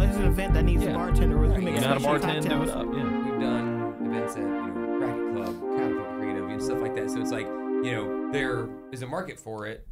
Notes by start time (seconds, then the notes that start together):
0.00 A#3 D4 G4
0.25 F1
0.36 A#3 D4 G4
0.50 G1
0.62 G1
0.75 A#3 D4 G4
0.86 A#3 D4 G4
1.12 F1
1.37 G1
1.61 A#3 C4 G#4
2.00 A#3 C4 G#4
2.36 A#3 C4 A#4
2.75 A#3 C4 F4
2.86 A#3 C4 G#4
3.36 A#3 D4 F4
4.00 A#3 D4 G4
4.36 A#3 D4 F4
4.75 A#3 D4 F4
4.87 A#3 D4 F4
5.62 C4 D#4 G4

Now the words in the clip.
There's an event that needs a bartender who Right, makes you know how to special bartend, do it up. Yeah. We've done events at, you know, Racquet Club, Catapult Creative, and stuff like that. So it's like, you know, there is a market for it.